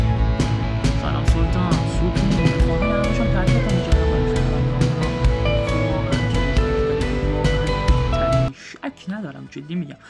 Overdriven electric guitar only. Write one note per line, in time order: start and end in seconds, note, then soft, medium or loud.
0.00 1.06 A2 medium
0.18 0.63 E4 medium
0.39 0.83 C#4 medium
0.63 1.48 E4 medium
0.84 1.70 C#4 medium
1.06 2.16 E3 medium
1.28 2.38 A2 medium
1.49 1.93 E4 medium
1.72 2.15 C#4 medium
1.94 2.60 E4 medium
2.16 2.60 C#4 medium
2.38 2.59 E3 medium
2.60 3.69 E2 medium
2.60 3.69 B2 medium
2.60 3.71 E3 medium
2.60 3.70 A3 medium
2.60 3.70 B3 medium
2.60 3.68 E4 medium
3.69 3.90 E2 medium
3.69 3.91 B2 medium
3.69 3.92 E3 medium
3.69 3.93 A3 medium
3.69 3.93 B3 medium
3.69 3.94 E4 medium
3.91 5.01 E2 medium
3.91 5.01 B2 medium
3.91 5.01 E3 medium
3.91 5.02 A3 medium
3.91 5.02 B3 loud
3.91 5.01 E4 loud
5.02 5.24 E2 medium
5.02 5.23 B2 medium
5.02 5.22 E3 medium
5.02 5.24 A3 medium
5.02 5.25 B3 medium
5.02 5.23 E4 medium
5.24 6.33 A2 medium
5.24 6.33 E3 medium
5.24 6.36 A3 medium
5.24 6.33 C#4 loud
5.24 6.33 E4 loud
6.34 6.56 A2 medium
6.34 6.56 E3 medium
6.34 6.57 A3 medium
6.34 6.56 C#4 medium
6.34 6.55 E4 medium
6.56 7.65 G2 medium
6.56 7.65 D3 medium
6.56 7.65 G3 medium
6.56 7.67 B3 medium
6.56 7.66 D4 loud
6.56 7.65 G4 medium
7.66 7.87 G2 medium
7.66 7.87 D3 medium
7.66 7.88 G3 medium
7.66 7.88 B3 medium
7.66 7.87 D4 medium
7.66 7.87 G4 medium
7.87 8.48 E2 medium
7.87 8.48 B2 medium
7.87 8.48 E3 medium
7.87 8.48 A3 medium
7.87 8.48 B3 medium
7.87 8.48 A4 loud